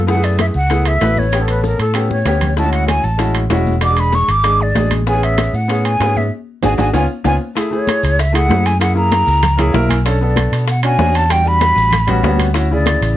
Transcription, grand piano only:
0.07 0.13 A3 medium
0.07 0.13 B3 medium
0.07 0.13 E4 medium
0.07 0.14 G#4 medium
0.15 0.53 A3 medium
0.15 0.53 B3 medium
0.15 0.54 E4 medium
0.15 0.54 G#4 medium
0.70 0.92 A3 medium
0.70 0.92 B3 medium
0.70 0.92 E4 medium
0.70 0.93 G#4 medium
1.01 1.23 A3 medium
1.01 1.23 B3 medium
1.01 1.23 E4 medium
1.01 1.24 B4 medium
1.32 1.38 B3 medium
1.32 1.38 C#4 medium
1.32 1.39 G4 medium
1.39 1.78 B3 medium
1.39 1.79 C#4 medium
1.39 1.79 A4 medium
1.94 2.16 B3 medium
1.94 2.17 C#4 medium
1.94 2.17 G4 medium
2.25 2.48 B3 medium
2.25 2.48 C#4 medium
2.25 2.48 G4 medium
2.56 2.62 G#3 medium
2.56 2.63 C#4 medium
2.56 2.63 E4 medium
2.56 2.63 F#4 medium
2.64 3.03 G#3 medium
2.64 3.03 C#4 medium
2.64 3.03 E4 medium
2.64 3.04 F#4 medium
3.18 3.40 G#3 medium
3.18 3.41 C#4 medium
3.18 3.41 E4 medium
3.18 3.41 F#4 medium
3.50 3.72 G#3 medium
3.50 3.72 C#4 medium
3.50 3.73 E4 medium
3.50 3.73 F#4 medium
3.82 3.87 G#3 medium
3.82 3.88 D4 medium
3.82 3.88 F#4 medium
3.89 4.28 G#3 medium
3.89 4.28 D4 medium
3.89 4.28 G#4 medium
4.43 4.66 G#3 medium
4.43 4.66 D4 medium
4.43 4.67 G#4 medium
4.74 4.97 G#3 medium
4.74 4.97 D4 medium
4.74 4.98 G#4 medium
5.07 5.12 B3 medium
5.07 5.12 C#4 medium
5.07 5.13 G#4 medium
5.13 5.52 B3 medium
5.13 5.52 C#4 medium
5.13 5.53 G#4 medium
5.68 5.91 B3 medium
5.68 5.91 C#4 medium
5.68 5.92 G#4 medium
6.00 6.22 B3 medium
6.00 6.23 C#4 medium
6.00 6.23 G#4 medium
6.63 6.73 D4 medium
6.63 6.73 F#4 medium
6.63 6.73 G#4 medium
6.78 6.88 D4 medium
6.78 6.88 F#4 medium
6.78 6.88 G#4 medium
6.93 7.04 B3 medium
6.93 7.04 C#4 medium
6.93 7.04 F4 medium
7.24 7.35 B3 medium
7.24 7.35 C#4 medium
7.24 7.35 F4 medium
7.55 7.67 A3 medium
7.55 7.67 E4 medium
7.55 7.68 G#4 medium
7.71 8.15 A3 medium
7.71 8.16 E4 medium
7.71 8.16 G#4 medium
8.32 8.44 A3 medium
8.32 8.45 E4 medium
8.32 8.45 G#4 medium
8.48 8.71 A3 medium
8.48 8.72 E4 medium
8.48 8.72 G#4 medium
8.79 8.91 A#3 medium
8.79 8.92 E4 medium
8.79 8.92 G#4 medium
8.94 9.39 A#3 medium
8.94 9.40 E4 medium
8.94 9.40 G#4 medium
9.58 9.69 A#3 medium
9.58 9.70 E4 medium
9.58 9.70 G#4 loud
9.58 9.73 C#5 medium
9.72 9.95 A#3 medium
9.72 9.96 E4 medium
9.72 9.97 A#4 loud
9.72 9.89 E5 medium
9.90 10.04 G#5 medium
10.05 10.16 C#4 medium
10.05 10.17 D4 medium
10.05 10.17 A4 medium
10.21 10.65 B3 medium
10.21 10.65 D4 medium
10.21 10.66 A4 medium
10.83 10.94 C#4 medium
10.83 10.95 D4 medium
10.83 10.95 F#4 medium
10.98 11.21 C#4 medium
10.98 11.21 D4 medium
10.98 11.21 F#4 medium
11.29 11.41 G3 medium
11.29 11.41 D4 medium
11.29 11.42 F#4 medium
11.44 11.89 G3 medium
11.44 11.89 D4 medium
11.44 11.89 F#4 medium
12.07 12.19 G3 medium
12.07 12.19 B3 medium
12.07 12.19 C#4 medium
12.07 12.19 F#4 loud
12.23 12.45 G3 medium
12.23 12.46 B3 medium
12.23 12.46 C#4 medium
12.23 12.46 F#4 loud
12.54 12.65 C#4 medium
12.54 12.66 E4 medium
12.54 12.67 F#4 medium
12.71 13.14 C#3 medium
12.71 13.15 E4 medium
12.71 13.15 G#4 medium

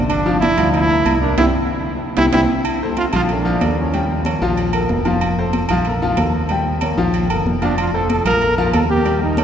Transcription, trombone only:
0.09 0.39 D4 loud
0.40 0.71 E4 loud
0.72 1.22 E4 loud
1.20 1.37 D4 loud
1.38 1.46 E4 loud
2.18 2.25 E4 loud
2.34 2.41 E4 loud
2.98 3.05 F4 loud
3.15 3.22 F4 loud
3.31 3.75 D4 medium
3.79 4.08 C#4 medium
7.63 7.77 D4 medium
7.78 7.93 F4 medium
7.94 8.09 A4 loud
8.10 8.25 A4 loud
8.27 8.56 A#4 loud
8.58 8.73 A#4 loud
8.74 8.81 A4 medium
8.90 9.20 G4 loud
9.22 9.44 D#4 medium

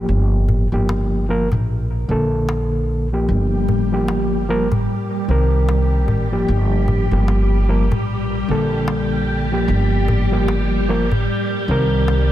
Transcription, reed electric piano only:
0.00 0.66 F3 medium
0.00 0.67 A#3 medium
0.00 0.67 G4 medium
0.72 1.25 F3 medium
0.72 1.25 A#3 medium
0.72 1.26 G4 medium
1.29 1.47 F3 medium
1.29 1.47 A#3 medium
1.29 1.48 A#4 medium
2.08 3.06 D3 medium
2.08 3.07 A#3 medium
2.08 3.08 A4 medium
3.13 3.87 F3 medium
3.13 3.87 A#3 medium
3.13 3.87 G4 medium
3.92 4.45 F3 medium
3.92 4.45 A#3 medium
3.92 4.46 G4 medium
4.49 4.67 F3 medium
4.49 4.67 A#3 medium
4.49 4.68 A#4 medium
5.28 6.26 D#3 medium
5.28 6.27 C4 medium
5.28 6.27 A#4 medium
6.32 7.06 F3 medium
6.32 7.07 A#3 medium
6.32 7.07 G4 medium
7.12 7.65 F3 medium
7.12 7.65 A#3 medium
7.12 7.65 G4 medium
7.69 7.87 F3 medium
7.69 7.87 A#3 medium
7.69 7.88 A#4 medium
8.48 9.46 D3 medium
8.48 9.47 A#3 medium
8.48 9.48 A4 medium
9.52 10.26 F3 medium
9.52 10.27 A#3 medium
9.52 10.27 G4 medium
10.32 10.84 F3 medium
10.32 10.85 A#3 medium
10.32 10.85 G4 medium
10.89 11.07 F3 medium
10.89 11.07 A#3 medium
10.89 11.07 A#4 medium
11.68 12.32 D#3 medium
11.68 12.32 C4 medium
11.68 12.32 A#4 medium

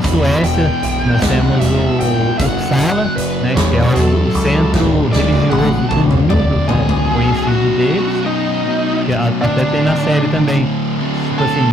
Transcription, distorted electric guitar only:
0.03 1.59 E2 medium
0.03 1.60 B2 medium
0.03 1.60 E3 loud
1.61 2.37 E2 medium
1.61 2.38 B2 medium
1.61 2.39 E3 medium
2.39 3.94 F#2 medium
2.39 3.95 C#3 loud
2.39 3.98 F#3 medium
3.96 4.72 F#2 medium
3.96 4.73 C#3 medium
3.96 4.77 F#3 medium
4.74 6.29 D2 medium
4.74 6.30 A2 loud
4.74 6.30 D3 loud
6.30 7.06 D2 medium
6.30 7.07 A2 medium
6.30 7.08 D3 medium
7.07 8.62 B1 medium
7.07 8.63 F#2 loud
7.07 8.64 B2 loud
8.64 9.40 B1 medium
8.64 9.41 F#2 medium
8.64 9.42 B2 loud
9.42 10.96 D2 medium
9.42 10.97 A2 medium
9.42 10.98 D3 loud
10.98 11.71 D2 medium
10.98 11.71 A2 medium
10.98 11.71 D3 medium

